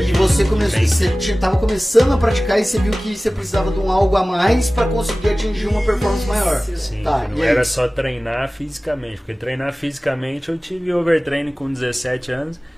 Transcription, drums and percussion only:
0.14 kick loud
0.14 snare loud
0.14 clap loud
0.30 kick loud
0.45 snare medium
0.45 closed hi-hat medium
0.61 snare medium
0.76 snare medium
0.92 snare loud
1.07 kick loud
1.53 kick loud
1.69 snare medium
2.00 kick loud
2.00 snare loud
2.00 clap loud
2.31 kick medium
2.77 kick medium
2.93 snare loud
2.93 clap medium
5.09 snare loud
5.09 clap medium
5.40 snare medium
6.02 kick loud
6.02 crash medium
7.26 cross-stick medium

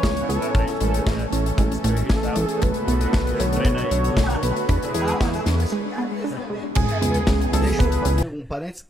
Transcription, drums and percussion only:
0.03 kick loud
0.03 snare loud
0.03 closed hi-hat medium
0.17 closed hi-hat medium
0.30 closed hi-hat medium
0.42 closed hi-hat medium
0.55 kick loud
0.55 closed hi-hat medium
0.68 closed hi-hat medium
0.81 closed hi-hat medium
0.94 closed hi-hat medium
1.07 kick loud
1.07 snare loud
1.07 closed hi-hat medium
1.19 closed hi-hat soft
1.33 closed hi-hat medium
1.46 closed hi-hat medium
1.58 kick loud
1.58 closed hi-hat medium
1.72 closed hi-hat medium
1.84 closed hi-hat medium
1.97 closed hi-hat medium
2.10 kick loud
2.10 snare loud
2.10 closed hi-hat medium
2.23 closed hi-hat medium
2.36 closed hi-hat medium
2.49 closed hi-hat medium
2.62 kick loud
2.62 closed hi-hat medium
2.74 closed hi-hat soft
2.88 closed hi-hat medium
3.01 closed hi-hat medium
3.13 kick loud
3.13 snare loud
3.13 closed hi-hat medium
3.27 closed hi-hat medium
3.40 closed hi-hat medium
3.53 closed hi-hat medium
3.65 kick loud
3.65 closed hi-hat medium
3.78 closed hi-hat medium
3.91 closed hi-hat medium
4.04 closed hi-hat medium
4.17 kick loud
4.17 snare loud
4.17 closed hi-hat medium
4.30 closed hi-hat medium
4.43 closed hi-hat loud
4.56 closed hi-hat soft
4.69 kick loud
4.69 closed hi-hat medium
4.83 closed hi-hat medium
4.94 closed hi-hat medium
5.08 closed hi-hat medium
5.21 kick loud
5.21 snare loud
5.21 closed hi-hat medium
5.34 closed hi-hat soft
5.46 snare medium
5.46 closed hi-hat medium
5.60 closed hi-hat medium
6.75 kick loud
6.75 closed hi-hat medium
6.75 crash loud
6.88 closed hi-hat medium
7.02 closed hi-hat loud
7.14 closed hi-hat medium
7.27 kick loud
7.27 snare loud
7.27 closed hi-hat medium
7.41 closed hi-hat medium
7.53 closed hi-hat loud
7.67 closed hi-hat medium
7.80 kick loud
7.80 closed hi-hat medium
7.92 closed hi-hat medium
8.05 closed hi-hat medium
8.18 closed hi-hat medium

